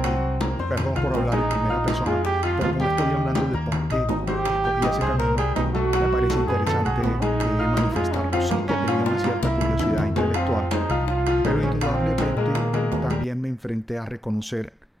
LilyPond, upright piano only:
\new Staff \with { instrumentName = "Upright piano" } { \time 4/4 \key bes \dorian \tempo 4 = 163 <ges ges' ges''>4 <bes bes' bes''>8 <c' c'' c'''>4 <f' f'' f'''>4 <aes aes' aes''>8~ | <aes aes' aes''>8 <f' f'' f'''>8 <bes bes' bes''>8 <aes aes' aes''>4 <f f' f''>4 <g g' g''>8 | <ees ees' ees''>4 <g g' g''>8 <bes bes' bes''>4 <ees' ees'' ees'''>4 <c' c'' c'''>8~ | <c' c'' c'''>8 <g' g'' g'''>8 <ees' ees'' ees'''>8 <c' c'' c'''>4 <g g' g''>4 <a a' a''>8 |
<fis fis' fis''>4 <a a' a''>8 <b b' b''>4 <fis' fis'' fis'''>4 <aes aes' aes''>8~ | <aes aes' aes''>8 <f' f'' f'''>8 <bes bes' bes''>8 <aes aes' aes''>4 <f f' f''>4 <bes bes' bes''>8 | <f f' f''>4 <bes bes' bes''>8 <bes bes' bes''>4 <e' e'' e'''>4 <aes aes' aes''>8 | <f f' f''>4 <aes aes' c''>8 <f f' f''>4 <f f' f''>8 <aes aes' c''>4 |
<f f' f''>4 <aes aes' bes'>8 <aes aes' bes'>4 <aes aes' bes'>4 <g g' bes'>8 | }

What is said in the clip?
Y perdón por hablar en primera persona, pero como estoy hablando de por qué escogí ese camino, me parece interesante eh, manifestarlo. Sí que tenía una cierta curiosidad intelectual, pero indudablemente también me enfrenté a reconocer